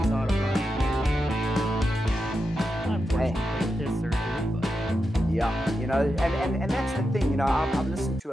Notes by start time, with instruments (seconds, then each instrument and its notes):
Already playing: tonewheel organ C#4 E4 A4
0.03 fingered electric bass A1, overdriven electric guitar A2, kick, closed hi-hat
0.29 fingered electric bass G2, overdriven electric guitar G3, kick, closed hi-hat
0.54 fingered electric bass A1, overdriven electric guitar A2, snare, closed hi-hat
0.78 fingered electric bass C2, overdriven electric guitar C3, kick, closed hi-hat
0.93 closed hi-hat
1.03 fingered electric bass D2, overdriven electric guitar D3, kick, closed hi-hat
1.29 fingered electric bass A1, overdriven electric guitar A2, closed hi-hat
1.43 closed hi-hat
1.56 snare, closed hi-hat
1.81 fingered electric bass A2, overdriven electric guitar A3, kick, snare, closed hi-hat
1.95 closed hi-hat
2.05 fingered electric bass A1, overdriven electric guitar A2 E3 A3, kick, crash
2.32 fingered electric bass A1, overdriven electric guitar A2 E3, closed hi-hat
2.56 fingered electric bass A1, overdriven electric guitar A2 E3 A3, snare, closed hi-hat
2.84 fingered electric bass F#2, overdriven electric guitar A2 E3, closed hi-hat
3.09 fingered electric bass E2, overdriven electric guitar A2 E3, kick, closed hi-hat
3.35 fingered electric bass A1, overdriven electric guitar A2 E3 A3, kick, closed hi-hat
3.60 fingered electric bass A1, overdriven electric guitar A2 E3, snare, closed hi-hat
3.86 fingered electric bass A1, overdriven electric guitar A2 E3, closed hi-hat
4.12 fingered electric bass A1, overdriven electric guitar A2 E3 A3, kick, closed hi-hat
4.38 fingered electric bass A1, overdriven electric guitar A2 E3, closed hi-hat
4.63 fingered electric bass A1, overdriven electric guitar A2 E3 A3, snare, closed hi-hat
4.88 fingered electric bass F#2, overdriven electric guitar A2 E3, closed hi-hat
5.02 snare
5.15 fingered electric bass E2, overdriven electric guitar A2 E3, kick, closed hi-hat
5.41 fingered electric bass A1, overdriven electric guitar A2 E3 A3, kick, closed hi-hat
5.66 fingered electric bass A1, overdriven electric guitar A2 E3, snare, closed hi-hat
5.92 fingered electric bass C#2, overdriven electric guitar A2 E3, closed hi-hat
6.18 fingered electric bass C2, overdriven electric guitar C3 G3 C4, kick, closed hi-hat
6.43 fingered electric bass C2, overdriven electric guitar C3 G3, closed hi-hat
6.69 fingered electric bass C2, overdriven electric guitar C3 G3 C4, snare, closed hi-hat
6.95 fingered electric bass A2, overdriven electric guitar C3 G3, closed hi-hat
7.21 fingered electric bass G2, overdriven electric guitar C3 G3, kick, closed hi-hat
7.47 fingered electric bass C2, overdriven electric guitar C3 G3 C4, kick, closed hi-hat
7.73 fingered electric bass C2, overdriven electric guitar C3 G3, snare, closed hi-hat
7.98 fingered electric bass C2, overdriven electric guitar C3 G3, closed hi-hat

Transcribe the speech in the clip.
thought of Ronnie Coleman in my head. Unfortunately, hey. with his surgery, but yeah, you know, and and and that's the thing, you know, I've I've listened to